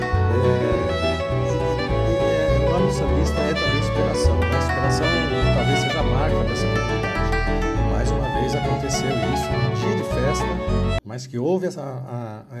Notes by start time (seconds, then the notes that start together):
Already playing: A4
0.02 F#4
0.12 F#2 B2 F#3 A3 D#4 F#4
0.31 B4
0.43 B2 F#3 A3 D#4 F#4
0.60 A3 D#4 F#4 C#5
0.71 E2 E3 B3 D4 G4
0.89 E5
1.02 E3 B3 D4 G4
1.19 C#5
1.29 B1 E3 B3 D4 G4
1.49 B4
1.59 E3 B3 D4 G4
1.77 B3 D4 G4 D5
1.89 A1 C#3 E3 A3 C#4 G4 C#5
2.18 A1 C#3 E3 A3 C#4 G4
2.47 B1 C#3 E3 A3 C#4 G4
2.66 B4
2.76 C#2 C#3 E3 A3 C#4 G4
2.94 A3 C#4 G4 C#5
3.06 D2 D3 F#3 A3 D4 F#4 B4
3.26 E5
3.36 D3 F#3 A3 D4 F#4 B4
3.55 D5
3.65 A1 D3 F#3 A3 D4 F#4 B4
3.84 C#5
3.95 D3 F#3 A3 D4 F#4 B4
4.13 A3 D4 F#4 B4
4.24 E2 E3 B3 D4 G4
4.42 G4
4.52 E3 B3 D4 E4 G4
4.69 F#4
4.82 B1 E3 B3 D4 G4
5.02 D5
5.13 E3 B3 D4 G4
5.30 B3 D4 G4 E5
5.41 B1 B2 F#3 A3 D4 F#4
5.60 F#5
5.70 B2 F#3 A3 D4 F#4
5.90 D5
5.99 F#1 B2 F#3 A3 D4 F#4 B4
6.18 C#5
6.28 B2 F#3 A3 D4 F#4
6.46 A3 D4 F#4 D5
6.57 A1 D3 G3 D4 E4 A4
6.75 A4
6.88 D3 G3 D4 E4 A4
7.03 G4
7.15 E1 D3 G3 D4 E4 A4
7.32 G4
7.46 D3 G3 D4 E4 A4
7.62 D4 E4 A4
7.74 A1 C#3 E3 A3 C#4 G#4
8.04 C#3 E3 A3 C#4 G#4
8.23 A5
8.33 B1 C#3 E3 A3 C#4 G#4 G#5
8.52 F#5
8.62 C#2 C#3 E3 A3 C#4 G#4 F5
8.83 E5
8.92 D2 D3 F#3 A3 C#4 F#4 F#5
9.10 E5
9.22 D3 F#3 A3 C#4 F#4 F#5
9.33 G#5
9.43 E5
9.50 A1 D3 F#3 A3 C#4 F#4 D5
9.71 F#4
9.81 D3 F#3 A3 C#4 F#4 A4
9.99 C#5
10.10 B1 B2 F#3 A3 D#4 F#4 D#5
10.27 F#4
10.39 B2 F#3 A3 D#4 F#4 A4
10.56 C#5
10.67 F#1 B2 F#3 A3 D#4 F#4 D#5
10.86 E5